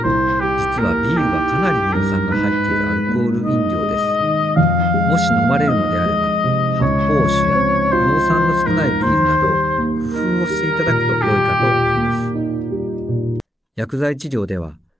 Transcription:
<<
  \new Staff \with { instrumentName = "Oboe" } { \time 12/8 \key ees \mixolydian \tempo 4. = 54 c''8 g'8 bes'8 g'4 bes'8 ces''4 r8 ees''4. | f''4. ees''4. des''4. c''4 bes'8 | c''4 r8 bes'4. g'4. r4. | }
  \new Staff \with { instrumentName = "Grand piano" } { \clef bass \time 12/8 \key ees \mixolydian c,8 g8 bes8 ees'8 g8 g,8 aes,8 aes8 bes8 ees'8 aes8 ees8 | f,8 aes8 bes8 ees'8 aes8 c8 des,8 f8 c'8 f'8 f8 aes,8 | ees,8 g8 bes8 ees'8 g8 bes,8 g8 bes,8 bes8 ees'8 g8 bes,8 | }
>>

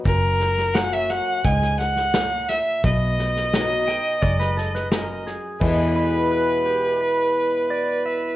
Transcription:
<<
  \new Staff \with { instrumentName = "Fiddle" } { \time 4/4 \key e \major \tempo 4 = 86 ais'4 fis''16 e''16 fis''8 gis''8 fis''4 e''8 | dis''2.~ dis''8 r8 | b'1 | }
  \new Staff \with { instrumentName = "Pedal steel guitar" } { \time 4/4 \key e \major r1 | r4. g''8 d''16 b'16 a'16 b'16 ais'8 gis'8 | r8 b'8 b'8 g'8 b'4 d''8 e''8 | }
  \new Staff \with { instrumentName = "Steel-string acoustic guitar" } { \clef bass \time 4/4 \key e \major << { r4 <fis ais cis' fis'>4 r2 | r4 <fis b dis' fis'>8 dis'8 r2 | <e, b, e gis b e'>1 | } \\ { fis,2 gis,4 ais,4 | b,2 gis,4 fis,4 | r1 | } >> }
  \new Staff \with { instrumentName = "Fingered electric bass" } { \clef bass \time 4/4 \key e \major fis,,2 cis,2 | b,,2 fis,,2 | e,1 | }
  \new DrumStaff \with { instrumentName = "Drums" } \drummode { \time 4/4 <bd sn>8 sn16 sn16 <hhp sn>8 sn8 <bd sn>16 sn16 sn16 sn16 <hhp sn>8 sn8 | <bd sn>8 sn16 sn16 <hhp sn>8 sn8 <bd sn>16 sn16 sn16 sn16 <hhp sn>8 sn8 | <cymc bd>4 r4 r4 r4 | }
>>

